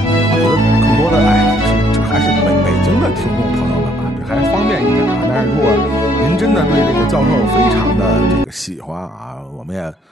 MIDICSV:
0, 0, Header, 1, 6, 480
1, 0, Start_track
1, 0, Key_signature, 3, "major"
1, 0, Tempo, 519481
1, 38, Time_signature, 2, 2, 24, 8
1, 2437, Tempo, 545455
1, 4357, Tempo, 525855
1, 7663, End_track
2, 0, Start_track
2, 0, Title_t, "Violin section"
2, 0, Program_c, 0, 48
2, 36, Note_on_c, 0, 76, 83
2, 272, Note_off_c, 0, 76, 0
2, 276, Note_on_c, 0, 80, 75
2, 396, Note_off_c, 0, 80, 0
2, 410, Note_on_c, 0, 83, 73
2, 522, Note_on_c, 0, 81, 80
2, 523, Note_off_c, 0, 83, 0
2, 997, Note_off_c, 0, 81, 0
2, 1004, Note_on_c, 0, 78, 86
2, 1467, Note_off_c, 0, 78, 0
2, 1481, Note_on_c, 0, 76, 64
2, 1716, Note_off_c, 0, 76, 0
2, 1955, Note_on_c, 0, 78, 82
2, 2178, Note_off_c, 0, 78, 0
2, 2191, Note_on_c, 0, 74, 71
2, 2438, Note_off_c, 0, 74, 0
2, 2449, Note_on_c, 0, 73, 61
2, 2681, Note_off_c, 0, 73, 0
2, 2683, Note_on_c, 0, 71, 55
2, 2799, Note_off_c, 0, 71, 0
2, 2804, Note_on_c, 0, 69, 51
2, 2915, Note_on_c, 0, 68, 52
2, 2921, Note_off_c, 0, 69, 0
2, 3642, Note_off_c, 0, 68, 0
2, 3883, Note_on_c, 0, 76, 44
2, 4323, Note_off_c, 0, 76, 0
2, 4352, Note_on_c, 0, 76, 42
2, 4826, Note_off_c, 0, 76, 0
2, 4837, Note_on_c, 0, 76, 44
2, 5311, Note_off_c, 0, 76, 0
2, 5322, Note_on_c, 0, 76, 45
2, 5799, Note_off_c, 0, 76, 0
2, 5811, Note_on_c, 0, 78, 50
2, 6283, Note_off_c, 0, 78, 0
2, 6300, Note_on_c, 0, 83, 53
2, 6776, Note_off_c, 0, 83, 0
2, 6781, Note_on_c, 0, 81, 53
2, 7238, Note_off_c, 0, 81, 0
2, 7249, Note_on_c, 0, 81, 53
2, 7663, Note_off_c, 0, 81, 0
2, 7663, End_track
3, 0, Start_track
3, 0, Title_t, "Violin section"
3, 0, Program_c, 1, 48
3, 48, Note_on_c, 1, 64, 49
3, 49, Note_on_c, 1, 71, 50
3, 278, Note_off_c, 1, 64, 0
3, 278, Note_off_c, 1, 71, 0
3, 293, Note_on_c, 1, 64, 44
3, 295, Note_on_c, 1, 71, 52
3, 516, Note_off_c, 1, 64, 0
3, 521, Note_off_c, 1, 71, 0
3, 525, Note_on_c, 1, 69, 53
3, 527, Note_on_c, 1, 64, 51
3, 755, Note_off_c, 1, 69, 0
3, 757, Note_off_c, 1, 64, 0
3, 766, Note_on_c, 1, 64, 50
3, 767, Note_on_c, 1, 69, 49
3, 993, Note_off_c, 1, 64, 0
3, 996, Note_off_c, 1, 69, 0
3, 1004, Note_on_c, 1, 64, 48
3, 1010, Note_on_c, 1, 71, 51
3, 1233, Note_off_c, 1, 64, 0
3, 1236, Note_off_c, 1, 71, 0
3, 1248, Note_on_c, 1, 64, 53
3, 1248, Note_on_c, 1, 71, 46
3, 1475, Note_off_c, 1, 64, 0
3, 1475, Note_off_c, 1, 71, 0
3, 1485, Note_on_c, 1, 64, 46
3, 1492, Note_on_c, 1, 73, 43
3, 1703, Note_off_c, 1, 64, 0
3, 1703, Note_off_c, 1, 73, 0
3, 1714, Note_on_c, 1, 73, 45
3, 1715, Note_on_c, 1, 64, 40
3, 1947, Note_off_c, 1, 64, 0
3, 1947, Note_off_c, 1, 73, 0
3, 1956, Note_on_c, 1, 69, 47
3, 1958, Note_on_c, 1, 62, 46
3, 2407, Note_off_c, 1, 69, 0
3, 2408, Note_off_c, 1, 62, 0
3, 2437, Note_on_c, 1, 63, 43
3, 2438, Note_on_c, 1, 69, 47
3, 2906, Note_off_c, 1, 63, 0
3, 2907, Note_off_c, 1, 69, 0
3, 2917, Note_on_c, 1, 64, 38
3, 2918, Note_on_c, 1, 68, 38
3, 3688, Note_off_c, 1, 68, 0
3, 3703, Note_off_c, 1, 64, 0
3, 3889, Note_on_c, 1, 61, 62
3, 3998, Note_off_c, 1, 61, 0
3, 4005, Note_on_c, 1, 64, 57
3, 4116, Note_on_c, 1, 66, 57
3, 4123, Note_off_c, 1, 64, 0
3, 4351, Note_on_c, 1, 68, 59
3, 4354, Note_off_c, 1, 66, 0
3, 4587, Note_on_c, 1, 66, 52
3, 4596, Note_off_c, 1, 68, 0
3, 4638, Note_off_c, 1, 66, 0
3, 4719, Note_on_c, 1, 64, 50
3, 4768, Note_off_c, 1, 64, 0
3, 4840, Note_on_c, 1, 69, 56
3, 4913, Note_off_c, 1, 69, 0
3, 5087, Note_on_c, 1, 68, 60
3, 5203, Note_off_c, 1, 68, 0
3, 5210, Note_on_c, 1, 66, 53
3, 5325, Note_on_c, 1, 64, 63
3, 5328, Note_off_c, 1, 66, 0
3, 5800, Note_off_c, 1, 64, 0
3, 5809, Note_on_c, 1, 61, 61
3, 5928, Note_off_c, 1, 61, 0
3, 5941, Note_on_c, 1, 62, 61
3, 6055, Note_on_c, 1, 64, 62
3, 6056, Note_off_c, 1, 62, 0
3, 6289, Note_off_c, 1, 64, 0
3, 6294, Note_on_c, 1, 65, 64
3, 6367, Note_off_c, 1, 65, 0
3, 6530, Note_on_c, 1, 62, 58
3, 6649, Note_off_c, 1, 62, 0
3, 6664, Note_on_c, 1, 61, 54
3, 6764, Note_on_c, 1, 66, 67
3, 6778, Note_off_c, 1, 61, 0
3, 6998, Note_on_c, 1, 64, 66
3, 7001, Note_off_c, 1, 66, 0
3, 7119, Note_on_c, 1, 62, 62
3, 7122, Note_off_c, 1, 64, 0
3, 7168, Note_off_c, 1, 62, 0
3, 7230, Note_on_c, 1, 61, 71
3, 7663, Note_off_c, 1, 61, 0
3, 7663, End_track
4, 0, Start_track
4, 0, Title_t, "Viola section"
4, 0, Program_c, 2, 48
4, 26, Note_on_c, 2, 52, 54
4, 28, Note_on_c, 2, 59, 55
4, 258, Note_off_c, 2, 52, 0
4, 261, Note_off_c, 2, 59, 0
4, 270, Note_on_c, 2, 52, 48
4, 273, Note_on_c, 2, 59, 50
4, 492, Note_off_c, 2, 52, 0
4, 503, Note_on_c, 2, 52, 45
4, 503, Note_on_c, 2, 61, 50
4, 510, Note_off_c, 2, 59, 0
4, 737, Note_off_c, 2, 52, 0
4, 737, Note_off_c, 2, 61, 0
4, 748, Note_on_c, 2, 52, 51
4, 748, Note_on_c, 2, 61, 51
4, 976, Note_off_c, 2, 52, 0
4, 986, Note_off_c, 2, 61, 0
4, 987, Note_on_c, 2, 52, 62
4, 989, Note_on_c, 2, 62, 58
4, 1216, Note_off_c, 2, 52, 0
4, 1216, Note_off_c, 2, 62, 0
4, 1227, Note_on_c, 2, 52, 50
4, 1228, Note_on_c, 2, 62, 51
4, 1464, Note_off_c, 2, 52, 0
4, 1465, Note_off_c, 2, 62, 0
4, 1468, Note_on_c, 2, 61, 49
4, 1470, Note_on_c, 2, 57, 50
4, 1695, Note_off_c, 2, 57, 0
4, 1695, Note_off_c, 2, 61, 0
4, 1706, Note_on_c, 2, 57, 47
4, 1706, Note_on_c, 2, 61, 47
4, 1935, Note_off_c, 2, 57, 0
4, 1943, Note_off_c, 2, 61, 0
4, 1946, Note_on_c, 2, 57, 52
4, 1947, Note_on_c, 2, 62, 49
4, 2021, Note_off_c, 2, 62, 0
4, 2173, Note_off_c, 2, 57, 0
4, 2195, Note_on_c, 2, 56, 48
4, 2196, Note_on_c, 2, 61, 49
4, 2435, Note_off_c, 2, 61, 0
4, 2440, Note_off_c, 2, 56, 0
4, 2441, Note_on_c, 2, 54, 42
4, 2442, Note_on_c, 2, 59, 43
4, 2911, Note_off_c, 2, 59, 0
4, 2918, Note_off_c, 2, 54, 0
4, 2921, Note_on_c, 2, 56, 47
4, 2922, Note_on_c, 2, 59, 43
4, 3690, Note_off_c, 2, 59, 0
4, 3705, Note_off_c, 2, 56, 0
4, 3880, Note_on_c, 2, 64, 43
4, 3884, Note_on_c, 2, 61, 47
4, 4322, Note_off_c, 2, 64, 0
4, 4324, Note_off_c, 2, 61, 0
4, 4364, Note_on_c, 2, 62, 42
4, 4364, Note_on_c, 2, 64, 40
4, 4834, Note_off_c, 2, 64, 0
4, 4841, Note_on_c, 2, 69, 43
4, 4843, Note_on_c, 2, 61, 47
4, 4844, Note_off_c, 2, 62, 0
4, 5313, Note_off_c, 2, 61, 0
4, 5313, Note_off_c, 2, 69, 0
4, 5324, Note_on_c, 2, 61, 43
4, 5324, Note_on_c, 2, 69, 40
4, 5798, Note_off_c, 2, 69, 0
4, 5800, Note_off_c, 2, 61, 0
4, 5809, Note_on_c, 2, 69, 48
4, 5813, Note_on_c, 2, 61, 50
4, 6281, Note_off_c, 2, 61, 0
4, 6282, Note_off_c, 2, 69, 0
4, 6292, Note_on_c, 2, 61, 50
4, 6292, Note_on_c, 2, 68, 47
4, 6528, Note_off_c, 2, 61, 0
4, 6531, Note_on_c, 2, 59, 52
4, 6762, Note_off_c, 2, 68, 0
4, 6767, Note_off_c, 2, 59, 0
4, 6776, Note_on_c, 2, 57, 53
4, 6777, Note_on_c, 2, 66, 53
4, 7235, Note_off_c, 2, 57, 0
4, 7235, Note_off_c, 2, 66, 0
4, 7246, Note_on_c, 2, 57, 53
4, 7246, Note_on_c, 2, 66, 50
4, 7663, Note_off_c, 2, 57, 0
4, 7663, Note_off_c, 2, 66, 0
4, 7663, End_track
5, 0, Start_track
5, 0, Title_t, "Cello section"
5, 0, Program_c, 3, 48
5, 35, Note_on_c, 3, 44, 63
5, 459, Note_off_c, 3, 44, 0
5, 511, Note_on_c, 3, 45, 57
5, 936, Note_off_c, 3, 45, 0
5, 991, Note_on_c, 3, 44, 66
5, 1414, Note_off_c, 3, 44, 0
5, 1472, Note_on_c, 3, 45, 56
5, 1894, Note_off_c, 3, 45, 0
5, 1951, Note_on_c, 3, 42, 52
5, 2882, Note_off_c, 3, 42, 0
5, 2916, Note_on_c, 3, 40, 44
5, 3352, Note_off_c, 3, 40, 0
5, 3398, Note_on_c, 3, 40, 39
5, 3468, Note_off_c, 3, 40, 0
5, 3639, Note_on_c, 3, 42, 44
5, 3878, Note_off_c, 3, 42, 0
5, 4357, Note_on_c, 3, 59, 52
5, 4806, Note_off_c, 3, 59, 0
5, 4839, Note_on_c, 3, 57, 48
5, 5323, Note_on_c, 3, 61, 50
5, 5324, Note_off_c, 3, 57, 0
5, 5566, Note_off_c, 3, 61, 0
5, 5568, Note_on_c, 3, 59, 53
5, 5641, Note_off_c, 3, 59, 0
5, 5811, Note_on_c, 3, 57, 51
5, 6284, Note_off_c, 3, 57, 0
5, 6288, Note_on_c, 3, 56, 54
5, 6760, Note_off_c, 3, 56, 0
5, 6776, Note_on_c, 3, 54, 62
5, 7246, Note_on_c, 3, 57, 57
5, 7247, Note_off_c, 3, 54, 0
5, 7482, Note_off_c, 3, 57, 0
5, 7483, Note_on_c, 3, 54, 60
5, 7556, Note_off_c, 3, 54, 0
5, 7663, End_track
6, 0, Start_track
6, 0, Title_t, "Double bass section"
6, 0, Program_c, 4, 48
6, 33, Note_on_c, 4, 32, 55
6, 458, Note_off_c, 4, 32, 0
6, 510, Note_on_c, 4, 33, 59
6, 935, Note_off_c, 4, 33, 0
6, 993, Note_on_c, 4, 32, 61
6, 1415, Note_off_c, 4, 32, 0
6, 1467, Note_on_c, 4, 33, 61
6, 1891, Note_off_c, 4, 33, 0
6, 1949, Note_on_c, 4, 30, 55
6, 2881, Note_off_c, 4, 30, 0
6, 2921, Note_on_c, 4, 28, 44
6, 3705, Note_off_c, 4, 28, 0
6, 3883, Note_on_c, 4, 33, 44
6, 4323, Note_off_c, 4, 33, 0
6, 4360, Note_on_c, 4, 35, 44
6, 4841, Note_on_c, 4, 37, 42
6, 4842, Note_off_c, 4, 35, 0
6, 5791, Note_off_c, 4, 37, 0
6, 5805, Note_on_c, 4, 30, 51
6, 6280, Note_off_c, 4, 30, 0
6, 6289, Note_on_c, 4, 32, 52
6, 6761, Note_off_c, 4, 32, 0
6, 6767, Note_on_c, 4, 33, 54
6, 7663, Note_off_c, 4, 33, 0
6, 7663, End_track
0, 0, End_of_file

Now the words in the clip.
我觉得更多的，哎，也是，就还是北北京的听众朋友们嘛，对，还是方便一点儿。但是如果您真的对这个教授非常的这个喜欢啊，我们也